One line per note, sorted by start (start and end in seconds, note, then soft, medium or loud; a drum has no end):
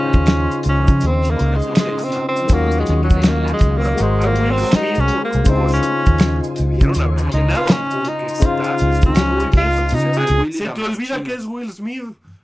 0.00 2.44 C#3 medium
0.00 0.62 C#4 medium
0.00 2.47 C#4 medium
0.00 2.46 D#4 medium
0.00 2.47 F4 medium
0.00 2.51 F4 medium
0.00 2.45 C5 medium
0.00 3.94 D#5 medium
0.00 2.47 C6 medium
0.13 0.46 D#2 medium
0.13 kick medium
0.13 maracas soft
0.26 finger snap medium
0.26 snare loud
0.26 closed hi-hat medium
0.26 maracas medium
0.51 maracas soft
0.63 0.85 C#2 medium
0.63 closed hi-hat medium
0.63 maracas soft
0.69 1.08 C#4 medium
0.87 1.00 C#3 medium
0.87 kick medium
0.87 maracas soft
1.01 1.34 D#2 medium
1.01 closed hi-hat medium
1.01 maracas medium
1.06 1.32 C4 medium
1.25 maracas soft
1.31 1.57 A#3 medium
1.39 1.60 C#2 medium
1.39 closed hi-hat medium
1.55 1.78 G#3 medium
1.62 maracas soft
1.75 finger snap medium
1.75 snare loud
1.75 closed hi-hat medium
1.75 maracas medium
1.80 2.06 G#3 medium
1.99 maracas soft
2.04 2.27 C4 medium
2.12 closed hi-hat medium
2.28 2.55 C4 medium
2.36 maracas soft
2.47 3.93 D#3 medium
2.47 3.97 F#3 medium
2.47 3.95 C#4 medium
2.47 3.96 F5 medium
2.47 3.97 C#6 medium
2.47 kick loud
2.47 closed hi-hat medium
2.47 maracas medium
2.51 2.82 D#2 loud
2.51 2.80 A#3 loud
2.51 3.96 F4 medium
2.51 3.96 F#4 medium
2.71 maracas soft
2.79 3.01 G#3 medium
2.86 3.52 D#2 medium
2.86 closed hi-hat medium
2.86 maracas soft
3.04 3.29 F#3 medium
3.10 kick medium
3.10 maracas soft
3.22 finger snap medium
3.22 snare loud
3.22 closed hi-hat medium
3.22 maracas medium
3.28 3.50 A#3 medium
3.47 maracas soft
3.53 3.79 G#3 medium
3.59 3.93 C#2 medium
3.59 kick medium
3.59 closed hi-hat medium
3.59 maracas soft
3.77 4.03 A#3 medium
3.84 maracas soft
3.95 5.41 G#3 medium
3.95 5.43 F#4 medium
3.95 closed hi-hat medium
3.95 maracas medium
3.99 4.63 G#1 medium
3.99 4.28 G#3 medium
3.99 5.45 G#4 medium
3.99 5.44 A#4 medium
3.99 5.45 C5 medium
3.99 5.45 F#5 medium
3.99 5.45 A#5 medium
3.99 8.39 C6 medium
4.21 maracas soft
4.26 4.52 A#3 loud
4.36 closed hi-hat medium
4.51 4.77 C4 loud
4.58 maracas soft
4.72 5.02 D#4 loud
4.72 finger snap medium
4.72 muted fingered electric bass stroke soft
4.72 snare loud
4.72 closed hi-hat medium
4.72 maracas medium
4.95 5.09 C2 medium
4.95 maracas soft
5.00 5.23 C#4 loud
5.08 closed hi-hat medium
5.24 5.51 A#3 medium
5.32 5.45 C2 medium
5.32 maracas soft
5.44 5.78 C#2 loud
5.44 8.37 C#3 medium
5.44 10.46 F4 medium
5.44 8.38 C5 medium
5.44 10.46 D#5 medium
5.44 10.46 G#5 medium
5.44 kick loud
5.44 closed hi-hat medium
5.44 maracas medium
5.49 5.72 C4 loud
5.49 8.40 D#4 medium
5.49 5.56 E4 medium
5.57 8.44 F4 medium
5.68 maracas medium
5.73 6.42 C#4 medium
5.83 closed hi-hat medium
5.83 maracas soft
6.06 6.39 D#2 medium
6.06 kick medium
6.06 maracas soft
6.18 finger snap medium
6.18 snare loud
6.18 closed hi-hat medium
6.18 maracas medium
6.44 maracas soft
6.56 6.78 C#2 medium
6.56 closed hi-hat medium
6.56 maracas soft
6.81 6.93 C#3 loud
6.81 kick medium
6.81 maracas soft
6.94 7.27 D#2 medium
6.94 closed hi-hat medium
6.94 maracas medium
7.18 maracas soft
7.32 7.53 C#2 medium
7.32 7.54 D#4 medium
7.32 closed hi-hat medium
7.55 7.73 F4 medium
7.55 maracas soft
7.67 8.09 C#4 medium
7.67 finger snap medium
7.67 snare loud
7.67 closed hi-hat medium
7.67 maracas medium
7.91 maracas soft
8.05 8.46 D#4 medium
8.05 closed hi-hat medium
8.28 maracas soft
8.40 10.46 C#3 medium
8.40 10.46 D#4 medium
8.40 10.46 C5 medium
8.40 10.46 A#5 medium
8.40 kick loud
8.40 closed hi-hat medium
8.40 maracas medium
8.45 9.04 F4 medium
8.45 10.46 F4 medium
8.64 maracas soft
8.78 9.44 C#2 loud
8.78 closed hi-hat medium
8.78 maracas soft
9.01 kick medium
9.01 maracas soft
9.06 9.51 C#4 loud
9.15 finger snap medium
9.15 snare loud
9.15 closed hi-hat medium
9.15 maracas medium
9.40 maracas soft
9.52 9.94 C#2 medium
9.52 kick medium
9.52 open hi-hat medium
9.57 9.95 F4 loud
9.76 maracas soft
9.89 10.23 C#3 loud
9.89 closed hi-hat medium
9.89 maracas medium
9.94 10.19 D#4 loud
10.13 maracas soft
10.18 10.46 G#4 loud
10.27 10.46 C#2 medium
10.27 closed hi-hat medium
10.27 maracas medium